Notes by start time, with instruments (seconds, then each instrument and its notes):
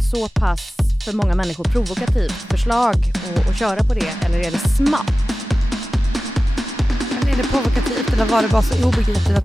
0.04 closed hi-hat
0.15 open hi-hat
0.26 closed hi-hat
0.36 kick, closed hi-hat
0.47 closed hi-hat
0.58 open hi-hat
0.68 closed hi-hat
0.79 kick, closed hi-hat
0.90 closed hi-hat
1.00 open hi-hat
1.11 closed hi-hat
1.22 kick, closed hi-hat
1.33 closed hi-hat
1.43 open hi-hat
1.54 closed hi-hat
1.65 kick, snare, closed hi-hat, shaker
1.75 closed hi-hat, shaker
1.86 open hi-hat, shaker
1.97 snare, closed hi-hat, shaker
2.08 kick, closed hi-hat, shaker
2.18 closed hi-hat
2.29 snare, open hi-hat, shaker
2.40 closed hi-hat, shaker
2.50 kick, snare, closed hi-hat, shaker
2.61 closed hi-hat, shaker
2.72 open hi-hat, shaker
2.83 closed hi-hat, shaker
2.93 kick, closed hi-hat, shaker
3.04 closed hi-hat, shaker
3.15 snare, open hi-hat, shaker
3.26 closed hi-hat, shaker
3.36 kick, snare, closed hi-hat, shaker
3.47 closed hi-hat, shaker
3.58 open hi-hat, shaker
3.69 closed hi-hat, shaker
3.79 kick, closed hi-hat, shaker
3.90 closed hi-hat
4.01 snare, open hi-hat, shaker
4.11 closed hi-hat, shaker
4.22 kick, snare, closed hi-hat, shaker
4.33 closed hi-hat, shaker
4.43 open hi-hat, shaker
4.54 snare, closed hi-hat, shaker
4.65 kick, closed hi-hat, shaker
4.76 closed hi-hat, shaker
4.86 snare, open hi-hat, shaker
4.97 closed hi-hat, shaker
5.08 kick, snare, closed hi-hat, shaker
5.18 closed hi-hat, shaker
5.29 snare, open hi-hat, shaker
5.40 closed hi-hat, shaker
5.51 kick, snare, closed hi-hat, shaker
5.61 closed hi-hat
5.72 snare, open hi-hat, shaker
5.83 closed hi-hat, shaker
5.93 kick, snare, closed hi-hat, shaker
6.04 closed hi-hat, shaker
6.15 snare, open hi-hat, shaker
6.26 closed hi-hat, shaker
6.36 kick, snare, closed hi-hat, shaker
6.47 closed hi-hat, shaker
6.58 snare, open hi-hat, shaker
6.68 closed hi-hat, shaker
6.79 kick, snare, closed hi-hat, shaker
6.90 snare, closed hi-hat, shaker
7.00 snare, open hi-hat, shaker
7.11 snare, closed hi-hat, shaker
7.22 kick, snare, closed hi-hat, shaker
7.33 snare, closed hi-hat, shaker
7.43 snare, open hi-hat, shaker
7.54 snare, closed hi-hat, shaker
7.65 kick, snare, closed hi-hat, shaker
7.75 snare, closed hi-hat, shaker
7.86 snare, open hi-hat, shaker
7.97 snare, closed hi-hat, shaker
8.08 kick, snare, closed hi-hat, shaker
8.18 snare, closed hi-hat, shaker
8.29 snare, open hi-hat, shaker
8.40 snare, closed hi-hat, shaker
8.51 kick, closed hi-hat, crash, ride, shaker
8.61 closed hi-hat, shaker
8.72 analog synth bass F2, open hi-hat, ride, shaker
8.83 analog synth bass F2, closed hi-hat, shaker
8.93 kick, clap, closed hi-hat, ride, shaker
9.04 closed hi-hat, shaker
9.15 analog synth bass F2, open hi-hat, ride, shaker
9.25 analog synth bass F2, closed hi-hat, shaker
9.36 kick, closed hi-hat, ride, shaker